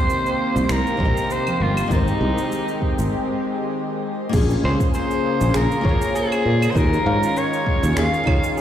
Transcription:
Already playing: C3 D#3 A#3 C4 G4 A#4 C5 D#5
0.10 cabasa
0.26 cabasa
0.56 C2, high conga, cabasa
0.69 C2 A#4, finger snap, cabasa
0.87 cabasa
0.97 A#1 C3 C4 G4, kick, high conga
1.03 A#4 D#5
1.17 cabasa
1.30 C5, cabasa
1.47 low conga, cabasa, claves
1.60 G1 F4, high conga
1.77 cabasa, claves
1.88 G#1 G#3 C4 D#4 G4, kick, cabasa
1.93 D#4 A#4 C5
2.07 cabasa
2.21 C2, high conga
2.38 cabasa
2.52 cabasa
2.68 cabasa
2.82 kick
2.99 G#1, high conga, cabasa
4.29 C#3 A#3 F4 G#4, kick, crash, cabasa
4.33 A#1 C#4 C5
4.50 cabasa
4.64 C#2 C5
4.80 kick, cabasa
4.94 C5, cabasa
5.11 cabasa
5.41 A#1, cabasa
5.54 A#1 G#4 A#4, finger snap, cabasa
5.71 cabasa
5.81 G#1 A#3 F4 G#4 C#5, kick
5.87 C5 C#5
6.02 cabasa
6.15 G#4, cabasa
6.32 cabasa, claves
6.46 A#2
6.62 cabasa, claves
6.70 D#3 C5
6.75 D#2 D#3 G#3 C#4 D#4 F4 G#4 A#4, kick, cabasa
6.80 C#5
6.93 cabasa
7.06 G#2 F5
7.23 cabasa
7.37 C#5, cabasa
7.53 cabasa
7.67 kick
7.83 D#2, cabasa
7.97 D#2 G#4 F5, finger snap, cabasa
8.14 cabasa
8.24 C#2 D#3 D#4 C#5, kick, claves
8.28 F4 G#4 C#5
8.44 cabasa
8.57 G#4, cabasa

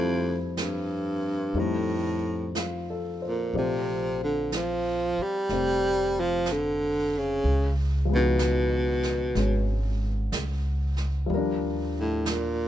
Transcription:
Already playing: F2 G3 A3 C4 E4
0.57 G2, brush sweep, snare, hi-hat pedal
1.54 F2 G3 A3 C4 D#4, brush sweep
1.60 A2
2.55 F4, brush sweep, snare, hi-hat pedal
2.90 A4
3.22 C5
3.28 A#2
3.53 A#1 F3 A3 C4 D5, brush sweep
3.58 C3
4.24 D3
4.52 F3, brush sweep, snare, hi-hat pedal
5.19 G3, muted upright bass stroke
5.49 F1 A3 C4, brush sweep, snare
6.20 F3
6.46 brush sweep, snare, hi-hat pedal
6.52 D3
7.19 C#3
7.43 C#2, brush sweep
8.05 F3 G#3
8.12 B2 B3 D#4
8.39 brush sweep, snare, hi-hat pedal
9.03 snare
9.35 G#1 G#3 C#4, brush sweep, snare
10.32 C#2, brush sweep, snare, hi-hat pedal
10.97 snare
11.26 D#2 F3 G3, brush sweep
11.34 D4 A#4
12.00 A2
12.26 brush sweep, snare, hi-hat pedal
12.30 A#2

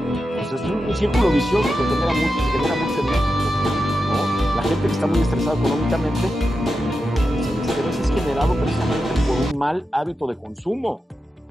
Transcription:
Already playing: E2 B2 E3 G#3 B3 E4 G#4 E5 B5 E6
0.13 E2 E3 G#3 B3 E4
0.38 E2 B2 E3 G#3 B3 E4
0.63 E1 E3 G#3 B3 E4
0.88 C2 G#3 B3 E4
0.93 E3
1.13 B1 B2 F#3 B3 D4 F#4 A4 B4 F#5 B5 D6, kick, closed hi-hat
1.17 B4
1.38 B3 D4 F#4 B4, closed hi-hat
1.52 B1
1.63 B2 F#3 B3 D4 F#4 D5, snare, closed hi-hat
1.67 B4
1.77 B1, snare
1.88 B3 D4 F#4 B4, closed hi-hat
2.09 B3 C5
2.14 B1 D4 F#4 B4, closed hi-hat
2.37 F#1 B2 F#3 B3 D4 F#4 B4, kick, closed hi-hat
2.59 B3 D4 B4, closed hi-hat
2.64 F#4 B4, snare
2.77 E1
2.87 B3 D4 F#4 B4, closed hi-hat
3.02 B1
3.08 D5
3.13 G1 G2 D3 G3 B3 D4 G4 G5 D6, kick, closed hi-hat
3.39 G3 B3 D4 G4, closed hi-hat
3.53 G1
3.64 G2 D3 G3 B3 D4 G4, snare, closed hi-hat
3.78 G1
3.89 G3 B3 D4 G4, closed hi-hat
4.13 G2 G3 B3 D4 G4, closed hi-hat
4.39 G2 D3 G3 B3 D4 G4, kick, closed hi-hat
4.64 G1 G3 B3 D4 G4, snare, closed hi-hat
4.88 G2 G3 B3 D4 G4, closed hi-hat
5.13 A#1 A#2 F3 A#3 D4 F4 A#4 F5 C6 D6, kick, closed hi-hat
5.39 A#3 D4 F4 A#4, closed hi-hat
5.54 A#1
5.64 A#2 F3 A#3 D4 F4 A#4, snare, closed hi-hat
5.79 A#1
5.90 A#3 D4 F4 A#4, closed hi-hat
6.15 A#1 A#3 D4 F4 A#4, closed hi-hat
6.40 F1 A#2 F3 A#3 D4 F4 A#4, kick, closed hi-hat
6.66 A#3 D4 F4 A#4, snare, closed hi-hat
6.78 D2
6.90 A#3 D4 F4 A#4, closed hi-hat
7.04 A#2
7.15 E1 E2 B2 E3 G#3 G#4 E5 B5 E6, kick, closed hi-hat
7.19 B3 E4
7.42 E3 G#3 B3 E4, closed hi-hat
7.54 E1
7.66 E2 B2 E3 G#3 B3 E4, snare, closed hi-hat
7.80 E1, snare
7.91 E3 G#3 B3 E4, closed hi-hat
8.04 kick
8.15 E2 E3 G#3 B3 E4, closed hi-hat
8.41 B1 E2 B2 E3 G#3 B3 E4, kick, closed hi-hat
8.64 D1 E3 G#3 B3 E4, snare
8.79 snare
8.89 E1 E3 G#3 B3 E4, snare
9.04 snare
9.14 E1 E2 B2 E3 G#3 B3 G#4 B4 E5 B5, kick, crash
9.19 E4
9.41 B1, snare, ride

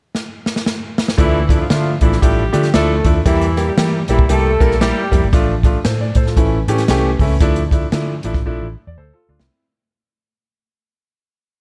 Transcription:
0.15 snare
0.46 snare
0.56 snare
0.66 snare
0.98 snare
1.08 snare
1.17 D2 E3 F3 A3 D4 E4, kick, closed hi-hat
1.49 F3 A3 D4 E4, kick, closed hi-hat
1.60 F3 F4
1.69 D3 F3 A3 D4 E4 F4, snare, closed hi-hat
2.01 A1 E3 F3 A3 D4 E4, kick, closed hi-hat
2.12 snare
2.22 A1 F3 G3 A3 D4 E4 G4, kick, closed hi-hat
2.53 D3 F3 A3 D4 G4, closed hi-hat
2.63 snare, closed hi-hat
2.74 D2 F3 A3 D4 E4 A4, snare, closed hi-hat
3.05 D#2 F3 A3 D4 E4, kick, closed hi-hat
3.25 E2 E3 G3 A#3 E4 G4, kick, closed hi-hat
3.41 closed hi-hat
3.57 G3 A#3 E4 G4, closed hi-hat
3.67 G3 G4
3.77 E3 G3 A#3 E4 G4, snare, closed hi-hat
4.08 A#1 E3 G3 A#3 E4 G4, closed hi-hat
4.19 kick
4.29 C2 G3 A3 A#3 E4 G4 A4, closed hi-hat
4.60 A#1 G3 A#3 E4 A#4, kick, closed hi-hat
4.71 snare
4.81 G3 A#3 E4 G4, snare, closed hi-hat
5.11 F2 G3 A#3 E4 G4, kick, closed hi-hat
5.23 G#1
5.33 A1 F3 A3 D4 F4, kick, closed hi-hat
5.63 F3 A3 D4 F4, kick, closed hi-hat
5.84 A2 A4 C5, snare, closed hi-hat
6.01 D5
6.15 A2 A4 C5, kick, closed hi-hat
6.26 F4 A4, snare
6.36 A1 E3 A3 C#4 E4, kick, closed hi-hat
6.68 A2 E3 A3 C#4 G4, closed hi-hat
6.78 snare, closed hi-hat
6.88 C2 E3 A3 C#4 G4, snare, closed hi-hat
7.19 C#2 E3 A3 C#4 E4, kick, open hi-hat
7.40 D2 F3 A3 D4 E4, kick, closed hi-hat
7.56 closed hi-hat
7.71 F3 A3 D4 E4, kick, closed hi-hat
7.92 D3 F3 A3 D4 E4, snare, closed hi-hat
8.23 A1 F3 A3 D4 E4, closed hi-hat
8.34 kick, snare
8.45 A#1 F3 A3 D4 E4
8.61 A1
8.87 E2 D5
8.97 D2 A4 C5
9.13 F4 A4
9.29 D2 D4 F4
9.39 C2 C4 E4, snare

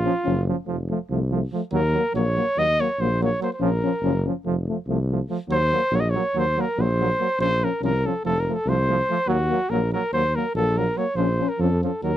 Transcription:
Already playing: F4
0.04 F3 C#4
0.25 F#1 F3 C#4
0.48 F3 C#4
0.66 F1 F3 A3
0.90 F3 A3
1.10 C2 F3 A3
1.31 F3 A3
1.53 F3 A3
1.71 D#2 F#3 A#3 A#4
1.93 F#3 A#3
2.13 A#1 F#3 A#3 C#5
2.36 F#3 A#3
2.57 D#2 F#3 A#3 D#5
2.80 F#3 A#3 C#5
2.99 A#1 F#3 A#3 C5
3.21 F#3 A#3 C#5
3.40 F#3 A#3 C5
3.53 C5
3.60 A#1 F3 C#4 A#4
3.84 F3 C#4
4.02 F#1 F3 C#4
4.25 F3 C#4
4.45 F1 F3 A3
4.68 F3 A3
4.87 C2 F3 A3
5.11 F3 A3
5.29 F3 A3
5.48 D#2 F#3 A#3 C5
5.72 F#3 A#3
5.91 A#1 F#3 A#3
5.95 C#5
6.00 D#5
6.10 C#5
6.14 F#3 A#3
6.34 D#2 F#3 A#3
6.39 C5
6.57 F#3 A#3 A#4
6.77 A#1 F#3 A#3 C5
7.00 F#3 A#3
7.19 F#3 A#3
7.39 A#1 F3 C#4 C5
7.61 F3 C#4 A#4
7.81 C2 F3 C#4 A#4
8.04 F3 C#4 A4
8.25 F1 F3 A3 A4
8.40 A#4
8.48 F3 A3
8.54 A4
8.66 C2 F3 A3 C5
8.88 F3 A3
9.09 F3 A3
9.27 D#2 F#3 A#3 F#4
9.49 F#3 A#3
9.70 A#1 F#3 A#3 A#4
9.93 F#3 A#3 A#4
10.12 D#2 F#3 A#3 C5
10.35 F#3 A#3 A#4
10.54 A#1 F#3 A#3 A4
10.76 F#3 A#3 A#4
10.96 F#3 A#3 C#5
11.15 A#1 F3 C#4 C5
11.38 F3 C#4
11.49 A#4
11.58 F2 F3 C#4 A4
11.82 F3 C#4 A4
12.03 D#2 F#3 D#4 A#4

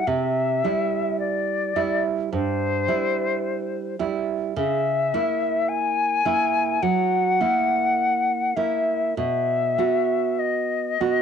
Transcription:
0.07 C3 E5
0.64 G3 E4
1.19 D5
1.76 G3 E4
2.32 G2 C5
2.88 G3 E4
4.00 G3 E4
4.57 C#3 E5
5.14 A#3 E4
5.68 G#5
6.25 A#3 E4
6.82 F#3 F#5
7.40 A#3 E4
8.56 A#3 E4 E5
9.17 B2 E5
9.78 B3 F#4
10.39 D#5
11.01 B3 F#4

